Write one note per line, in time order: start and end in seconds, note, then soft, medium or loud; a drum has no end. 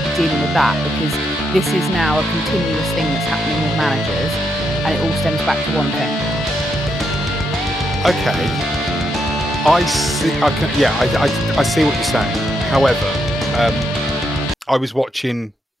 0.04 0.25 D2 medium
0.04 0.30 D3 medium
0.04 0.11 A3 medium
0.04 0.30 A3 loud
0.04 4.30 A3 medium
0.04 0.12 D4 medium
0.04 0.31 D4 loud
0.04 0.30 D5 loud
0.08 2.19 D3 medium
0.08 0.19 A3 medium
0.08 2.19 F4 medium
0.13 0.19 D4 medium
0.19 0.27 A3 medium
0.19 0.26 D4 medium
0.27 0.35 A3 medium
0.27 0.34 D4 medium
0.31 0.52 F2 medium
0.31 0.56 D3 medium
0.31 0.57 A3 medium
0.31 0.81 F5 loud
0.35 0.42 A3 medium
0.35 0.43 D4 medium
0.43 0.50 A3 medium
0.43 0.50 D4 medium
0.50 0.57 A3 medium
0.50 0.58 D4 medium
0.58 0.98 D2 medium
0.58 0.83 D3 medium
0.58 0.65 A3 medium
0.58 0.83 A3 medium
0.58 0.67 D4 medium
0.66 0.73 A3 medium
0.66 0.73 D4 medium
0.74 0.81 A3 medium
0.74 0.80 D4 medium
0.80 0.88 A3 medium
0.80 0.88 D4 medium
0.85 1.09 D3 medium
0.85 1.10 A3 medium
0.85 0.95 A3 medium
0.89 0.96 D4 medium
0.96 1.03 A3 medium
0.96 1.04 D4 medium
1.04 1.11 A3 medium
1.04 1.12 D4 medium
1.12 1.33 D2 loud
1.12 1.38 D3 loud
1.12 1.19 A3 medium
1.12 1.37 A3 loud
1.12 1.18 D4 medium
1.12 1.38 D4 loud
1.19 1.26 A3 medium
1.19 1.26 D4 medium
1.26 1.34 A3 medium
1.26 1.35 D4 medium
1.35 1.59 D2 loud
1.35 1.63 D3 medium
1.35 1.42 A3 medium
1.35 1.63 A3 medium
1.35 1.42 D4 medium
1.42 1.49 A3 medium
1.42 1.50 D4 medium
1.49 1.57 A3 medium
1.49 1.57 D4 medium
1.58 1.65 A3 medium
1.58 1.65 D4 medium
1.65 1.90 D3 medium
1.65 1.86 D3 loud
1.65 1.72 A3 medium
1.65 1.90 A3 loud
1.65 1.73 D4 medium
1.73 1.80 A3 medium
1.73 1.80 D4 medium
1.80 1.87 A3 medium
1.80 1.87 D4 medium
1.87 1.95 A3 medium
1.87 1.95 D4 medium
1.92 2.13 G1 medium
1.92 2.17 D3 medium
1.92 2.17 A3 medium
1.92 2.03 A3 medium
1.96 2.02 D4 medium
2.02 2.11 A3 medium
2.02 2.10 D4 medium
2.11 2.17 A3 medium
2.11 2.18 D4 medium
2.18 2.40 A1 medium
2.18 2.44 A2 loud
2.18 2.44 E3 loud
2.18 2.44 A3 loud
2.18 2.25 C#4 medium
2.18 2.26 E4 medium
2.18 4.30 A4 medium
2.18 4.31 C#5 medium
2.25 2.33 C#4 medium
2.25 2.34 E4 medium
2.34 2.39 C#4 medium
2.34 2.42 E4 medium
2.40 2.47 C#4 medium
2.40 2.48 E4 medium
2.45 2.66 C#2 loud
2.45 2.70 A2 medium
2.45 2.70 E3 medium
2.45 2.56 C#4 medium
2.45 2.56 E4 medium
2.45 3.01 C#5 loud
2.56 2.63 C#4 medium
2.56 2.64 E4 medium
2.64 2.71 C#4 medium
2.64 2.72 E4 medium
2.71 3.13 A1 loud
2.71 2.97 A2 medium
2.71 2.97 E3 medium
2.71 2.78 C#4 medium
2.71 2.78 E4 medium
2.78 2.86 C#4 medium
2.78 2.86 E4 medium
2.87 2.94 C#4 medium
2.87 2.95 E4 medium
2.94 3.02 C#4 medium
2.94 3.03 E4 medium
3.00 3.24 A2 medium
3.00 3.24 E3 medium
3.00 3.10 C#4 medium
3.00 3.09 E4 medium
3.00 3.81 F5 loud
3.10 3.17 C#4 medium
3.10 3.17 E4 medium
3.17 3.24 C#4 medium
3.17 3.26 E4 medium
3.24 3.46 A1 loud
3.24 3.51 A2 loud
3.24 3.51 E3 loud
3.24 3.51 A3 loud
3.24 3.31 C#4 medium
3.24 3.32 E4 loud
3.31 3.39 C#4 medium
3.31 3.40 E4 medium
3.39 3.47 C#4 medium
3.39 3.48 E4 medium
3.48 3.55 C#4 medium
3.48 3.56 E4 medium
3.53 3.73 A1 loud
3.53 3.77 A2 medium
3.53 3.77 E3 loud
3.53 3.62 C#4 medium
3.53 3.63 E4 medium
3.63 3.71 C#4 medium
3.63 3.71 E4 medium
3.72 3.79 C#4 medium
3.72 3.79 E4 medium
3.79 4.04 A2 medium
3.79 4.00 A2 medium
3.79 4.04 E3 medium
3.79 3.86 C#4 medium
3.79 3.86 E4 medium
3.79 4.08 E5 loud
3.87 3.94 C#4 medium
3.87 3.93 E4 medium
3.94 4.02 C#4 medium
3.94 4.01 E4 medium
4.03 4.26 E1 loud
4.03 4.09 C#4 medium
4.03 4.10 E4 medium
4.07 4.31 A2 medium
4.07 4.31 E3 medium
4.07 4.16 C#4 medium
4.07 4.17 E4 medium
4.07 5.64 D5 medium
4.17 4.24 C#4 medium
4.17 4.24 E4 medium
4.25 4.31 C#4 medium
4.25 4.31 E4 medium
4.31 4.53 G1 loud
4.31 4.58 G2 medium
4.31 4.58 D3 loud
4.31 4.58 G3 loud
4.31 5.39 G3 medium
4.31 4.38 A#3 medium
4.31 4.39 D4 medium
4.31 5.39 D4 medium
4.31 5.39 A4 medium
4.31 5.39 A#4 medium
4.39 4.46 A#3 medium
4.39 4.47 D4 medium
4.48 4.54 A#3 medium
4.48 4.54 D4 medium
4.54 4.62 A#3 medium
4.54 4.61 D4 medium
4.60 4.80 A#1 medium
4.60 4.84 G2 medium
4.60 4.85 D3 medium
4.60 4.69 A#3 medium
4.60 4.69 D4 medium
4.70 4.76 A#3 medium
4.70 4.78 D4 medium
4.76 4.84 A#3 medium
4.76 4.85 D4 medium
4.85 5.27 G1 medium
4.85 5.11 G2 medium
4.85 5.11 D3 medium
4.85 4.92 A#3 medium
4.85 4.93 D4 medium
4.93 5.00 A#3 medium
4.93 5.00 D4 medium
5.00 5.08 A#3 medium
5.00 5.08 D4 medium
5.08 5.15 A#3 medium
5.08 5.15 D4 medium
5.13 5.37 G2 medium
5.13 5.37 D3 medium
5.13 5.23 A#3 medium
5.13 5.23 D4 medium
5.23 5.31 A#3 medium
5.23 5.30 D4 medium
5.31 5.39 A#3 medium
5.31 5.39 D4 medium
5.39 5.60 D2 loud
5.39 5.63 D3 loud
5.39 6.47 D3 medium
5.39 5.64 A3 loud
5.39 5.48 A3 medium
5.39 6.46 A3 medium
5.39 5.65 D4 loud
5.39 5.48 D4 loud
5.39 6.46 E4 medium
5.39 6.47 F4 medium
5.49 5.54 A3 medium
5.49 5.56 D4 medium
5.55 5.62 A3 medium
5.55 5.62 D4 medium
5.63 5.87 D2 medium
5.63 5.90 D3 medium
5.63 5.69 A3 medium
5.63 5.90 A3 medium
5.63 5.70 D4 medium
5.70 5.78 A3 medium
5.70 5.77 D4 medium
5.77 5.86 A3 medium
5.77 5.85 D4 medium
5.85 5.93 A3 medium
5.85 5.93 D4 medium
5.92 6.17 D3 medium
5.92 6.13 D3 medium
5.92 6.17 A3 medium
5.92 6.01 A3 medium
5.92 5.99 D4 medium
5.97 6.07 D4 medium
5.97 6.50 E5 medium
6.02 6.08 A3 medium
6.08 6.16 A3 medium
6.08 6.15 D4 medium
6.16 6.43 D3 medium
6.16 6.24 A3 medium
6.16 6.23 D4 medium
6.20 6.40 A1 medium
6.20 6.44 A3 medium
6.20 6.31 A3 medium
6.20 6.30 D4 medium
6.31 6.39 A3 medium
6.31 6.38 D4 medium
6.38 6.46 A3 medium
6.38 6.46 D4 medium
6.44 6.67 G1 medium
6.44 6.71 G2 loud
6.44 6.71 D3 medium
6.44 6.71 G3 loud
6.44 8.59 G3 medium
6.44 6.53 A#3 medium
6.44 6.54 D4 medium
6.44 10.71 D4 medium
6.44 10.71 A4 medium
6.44 8.58 A#4 medium
6.44 kick medium
6.44 china medium
6.44 crash loud
6.50 6.61 A#3 medium
6.50 6.88 D5 medium
6.54 6.62 D4 medium
6.60 6.69 A#3 medium
6.60 6.69 D4 medium
6.60 kick medium
6.69 6.97 G2 medium
6.69 6.97 D3 medium
6.69 6.75 A#3 medium
6.69 6.77 D4 medium
6.74 6.94 A#1 medium
6.74 6.83 A#3 medium
6.74 6.85 D4 medium
6.74 kick medium
6.85 6.91 A#3 medium
6.85 6.92 D4 medium
6.85 7.01 E5 medium
6.85 kick medium
6.91 6.99 A#3 medium
6.91 7.00 D4 medium
7.00 7.40 G1 medium
7.00 7.24 G2 medium
7.00 7.24 D3 medium
7.00 7.07 A#3 medium
7.00 7.07 D4 medium
7.00 7.56 F5 medium
7.00 kick medium
7.00 snare loud
7.00 china medium
7.07 7.14 A#3 medium
7.07 7.15 D4 medium
7.14 7.22 A#3 medium
7.14 7.23 D4 medium
7.14 kick medium
7.23 7.30 A#3 medium
7.23 7.30 D4 medium
7.27 7.51 G2 medium
7.27 7.51 D3 medium
7.27 7.38 A#3 medium
7.27 7.38 D4 medium
7.27 kick medium
7.38 7.45 A#3 medium
7.38 7.45 D4 medium
7.38 kick medium
7.46 7.53 A#3 medium
7.46 7.53 D4 medium
7.53 7.74 G1 medium
7.53 7.79 G2 loud
7.53 7.79 D3 loud
7.53 7.79 G3 loud
7.53 7.60 A#3 medium
7.53 7.61 D4 medium
7.53 8.05 G5 loud
7.53 kick medium
7.53 china medium
7.61 7.68 A#3 medium
7.61 7.68 D4 medium
7.67 7.76 A#3 medium
7.67 7.76 D4 medium
7.67 kick medium
7.76 7.83 A#3 medium
7.76 7.83 D4 medium
7.80 8.00 G1 loud
7.80 8.05 G2 medium
7.80 8.05 D3 medium
7.80 7.92 A#3 medium
7.80 7.91 D4 medium
7.80 kick medium
7.92 8.00 A#3 medium
7.92 7.99 D4 medium
7.92 kick medium
7.99 8.07 A#3 medium
7.99 8.07 D4 medium
8.06 8.27 G2 medium
8.06 8.31 G2 medium
8.06 8.31 D3 loud
8.06 8.15 A#3 medium
8.06 8.14 D4 medium
8.06 8.62 G5 loud
8.06 kick medium
8.06 snare loud
8.06 china medium
8.15 8.22 A#3 medium
8.15 8.22 D4 medium
8.21 8.29 A#3 medium
8.21 8.30 D4 medium
8.21 kick medium
8.29 8.37 A#3 medium
8.29 8.38 D4 medium
8.34 8.54 E2 medium
8.34 8.58 G2 medium
8.34 8.58 D3 medium
8.34 8.44 A#3 medium
8.34 kick medium
8.38 8.45 D4 medium
8.44 8.52 A#3 medium
8.44 8.53 D4 medium
8.44 kick medium
8.53 8.60 A#3 medium
8.53 8.61 D4 medium
8.60 8.81 D2 medium
8.60 8.86 D3 medium
8.60 8.68 A3 medium
8.60 8.86 A3 loud
8.60 8.68 D4 medium
8.60 8.87 D4 loud
8.60 10.73 D5 medium
8.60 9.15 F5 loud
8.60 10.73 F5 medium
8.60 kick medium
8.60 china medium
8.68 8.76 A3 medium
8.68 8.76 D4 medium
8.74 8.83 A3 medium
8.74 8.84 D4 medium
8.74 kick medium
8.84 9.07 F2 medium
8.84 9.11 D3 medium
8.84 8.91 A3 medium
8.84 8.91 D4 medium
8.88 9.12 A3 medium
8.88 8.98 A3 medium
8.88 8.99 D4 medium
8.88 kick medium
8.98 9.06 A3 medium
8.98 9.06 D4 medium
8.98 kick medium
9.07 9.14 A3 medium
9.07 9.14 D4 medium
9.13 9.54 D2 medium
9.13 9.38 D3 medium
9.13 9.38 A3 medium
9.13 9.22 A3 medium
9.13 9.22 D4 medium
9.13 10.44 A5 medium
9.13 kick medium
9.13 snare loud
9.13 china medium
9.23 9.30 A3 medium
9.23 9.30 D4 medium
9.28 9.36 A3 medium
9.28 9.38 D4 medium
9.28 kick medium
9.37 9.65 D3 medium
9.37 9.44 A3 medium
9.37 9.64 A3 medium
9.37 9.45 D4 medium
9.41 kick medium
9.45 9.52 A3 medium
9.45 9.52 D4 medium
9.52 9.60 A3 medium
9.52 9.60 D4 medium
9.52 kick medium
9.61 9.67 A3 medium
9.61 9.68 D4 medium
9.66 9.88 D2 loud
9.66 9.92 D3 loud
9.66 9.75 A3 medium
9.66 9.92 A3 loud
9.66 9.93 D4 loud
9.66 9.75 D4 medium
9.66 kick medium
9.66 china medium
9.75 9.82 A3 medium
9.75 9.82 D4 medium
9.81 9.90 A3 medium
9.81 9.89 D4 medium
9.81 kick medium
9.90 10.18 D3 medium
9.90 9.97 A3 medium
9.90 10.18 A3 medium
9.90 9.97 D4 medium
9.94 10.14 D2 loud
9.94 10.05 A3 medium
9.94 10.05 D4 medium
9.94 kick medium
10.06 10.13 A3 medium
10.06 10.12 D4 medium
10.06 kick medium
10.13 10.21 A3 medium
10.13 10.20 D4 medium
10.20 10.45 D3 medium
10.20 10.41 D3 loud
10.20 10.44 A3 medium
10.20 10.28 A3 medium
10.20 10.29 D4 medium
10.20 kick medium
10.20 snare loud
10.20 china medium
10.29 10.35 A3 medium
10.29 10.35 D4 medium
10.34 10.43 A3 medium
10.34 10.43 D4 medium
10.34 kick medium
10.43 10.67 G#1 medium
10.43 10.71 D3 medium
10.43 10.51 A3 medium
10.43 10.71 A3 medium
10.43 10.51 D4 medium
10.48 10.59 D4 medium
10.48 kick medium
10.52 10.59 A3 medium
10.59 10.67 A3 medium
10.59 10.67 D4 medium
10.59 kick medium
10.67 10.73 A3 medium
10.67 10.74 D4 medium
10.73 10.94 A1 loud
10.73 10.98 A2 medium
10.73 10.98 E3 medium
10.73 12.86 E3 medium
10.73 10.99 A3 loud
10.73 12.86 A3 medium
10.73 10.81 C#4 medium
10.73 10.81 E4 medium
10.73 14.45 A4 medium
10.73 12.86 C#5 medium
10.73 kick medium
10.73 china medium
10.73 crash loud
10.81 10.90 C#4 medium
10.81 10.88 E4 medium
10.88 10.95 C#4 medium
10.88 10.96 E4 medium
10.88 kick medium
10.96 11.24 A2 medium
10.96 11.24 E3 medium
10.96 11.03 C#4 medium
10.96 11.03 E4 medium
11.01 11.21 C#2 medium
11.01 11.11 C#4 medium
11.01 11.11 E4 medium
11.01 11.57 C#5 loud
11.01 kick medium
11.11 11.18 C#4 medium
11.11 11.19 E4 medium
11.11 kick medium
11.18 11.26 C#4 medium
11.18 11.27 E4 medium
11.26 11.67 A1 medium
11.26 11.51 A2 medium
11.26 11.52 E3 medium
11.26 11.34 C#4 medium
11.26 11.35 E4 medium
11.26 kick medium
11.26 snare loud
11.26 china medium
11.35 11.42 C#4 medium
11.35 11.42 E4 medium
11.41 11.49 C#4 medium
11.41 11.50 E4 medium
11.41 kick medium
11.49 11.56 C#4 medium
11.49 11.58 E4 medium
11.54 11.78 A2 medium
11.54 11.79 E3 medium
11.54 11.64 C#4 medium
11.54 12.34 F5 loud
11.54 kick medium
11.58 11.65 E4 medium
11.65 11.72 C#4 medium
11.65 11.73 E4 medium
11.65 kick medium
11.72 11.80 C#4 medium
11.72 11.81 E4 medium
11.79 12.01 A1 medium
11.79 12.05 A2 loud
11.79 12.06 E3 loud
11.79 12.06 A3 loud
11.79 11.87 C#4 medium
11.79 11.89 E4 medium
11.79 kick medium
11.79 china medium
11.88 11.95 C#4 medium
11.88 11.97 E4 medium
11.95 12.03 C#4 medium
11.95 12.03 E4 medium
11.95 kick medium
12.03 12.31 A2 medium
12.03 12.32 E3 medium
12.03 12.11 C#4 medium
12.03 12.11 E4 medium
12.08 12.28 A1 medium
12.08 kick medium
12.12 12.18 C#4 medium
12.12 12.19 E4 medium
12.19 12.26 C#4 medium
12.19 12.27 E4 medium
12.19 kick medium
12.26 12.34 C#4 medium
12.26 12.35 E4 medium
12.34 12.58 A2 medium
12.34 12.54 A2 loud
12.34 12.59 E3 medium
12.34 12.41 C#4 medium
12.34 12.43 E4 medium
12.34 12.61 E5 loud
12.34 kick medium
12.34 snare loud
12.34 china medium
12.41 12.49 C#4 medium
12.41 12.49 E4 medium
12.48 12.57 C#4 medium
12.48 12.57 E4 medium
12.48 kick medium
12.57 12.85 A2 medium
12.57 12.64 C#4 medium
12.57 12.65 E4 medium
12.61 12.81 E1 medium
12.61 12.86 E3 medium
12.61 12.71 C#4 medium
12.61 12.72 E4 medium
12.61 14.18 D5 medium
12.61 kick medium
12.71 12.79 C#4 medium
12.71 12.80 E4 medium
12.71 kick medium
12.80 12.87 C#4 medium
12.80 12.87 E4 medium
12.87 13.08 G1 medium
12.87 13.13 G2 loud
12.87 13.13 D3 loud
12.87 13.13 G3 loud
12.87 13.95 G3 medium
12.87 12.94 A#3 medium
12.87 12.95 D4 medium
12.87 14.48 D4 medium
12.87 13.95 A#4 medium
12.87 kick medium
12.87 china medium
12.95 13.02 A#3 medium
12.95 13.02 D4 medium
13.02 13.09 A#3 medium
13.02 13.10 D4 medium
13.02 kick medium
13.10 13.17 A#3 medium
13.10 13.18 D4 medium
13.14 13.35 A#1 medium
13.14 13.39 G2 medium
13.14 13.39 D3 medium
13.14 kick medium
13.19 13.25 A#3 medium
13.19 13.25 D4 medium
13.25 13.33 A#3 medium
13.25 13.33 D4 medium
13.25 kick medium
13.33 13.40 A#3 medium
13.33 13.42 D4 medium
13.40 13.81 C#2 medium
13.40 13.66 G2 medium
13.40 13.66 D3 medium
13.40 13.47 A#3 medium
13.40 13.49 D4 medium
13.40 kick medium
13.40 snare loud
13.40 china medium
13.48 13.55 A#3 medium
13.48 13.57 D4 medium
13.55 13.63 A#3 medium
13.55 13.65 D4 medium
13.55 kick medium
13.64 13.92 G2 medium
13.64 13.71 A#3 medium
13.64 13.71 D4 medium
13.68 13.92 D3 medium
13.68 13.79 D4 medium
13.68 kick medium
13.72 13.79 A#3 medium
13.79 13.87 A#3 medium
13.79 13.86 D4 medium
13.79 kick medium
13.87 13.95 A#3 medium
13.87 13.94 D4 medium
13.94 14.15 D2 medium
13.94 14.20 D3 loud
13.94 14.20 A3 loud
13.94 14.03 A3 medium
13.94 14.21 D4 loud
13.94 14.03 D4 loud
13.94 14.50 E5 medium
13.94 14.50 F5 medium
13.94 kick medium
13.94 china medium
14.03 14.10 A3 medium
14.03 14.10 D4 medium
14.09 14.18 A3 medium
14.09 14.17 D4 medium
14.09 kick medium
14.18 14.25 A3 medium
14.18 14.25 D4 medium
14.22 14.42 D2 loud
14.22 14.46 D3 medium
14.22 14.47 A3 medium
14.22 14.32 A3 medium
14.22 14.33 D4 medium
14.22 kick medium
14.32 14.40 A3 medium
14.32 14.39 D4 medium
14.32 kick medium
14.40 14.49 A3 medium
14.40 14.47 D4 medium
14.48 14.54 A#1 medium
14.48 14.54 A#2 medium
14.48 14.54 F3 medium
14.48 14.54 A#3 medium
14.48 14.54 D4 medium
14.48 kick medium
14.48 snare medium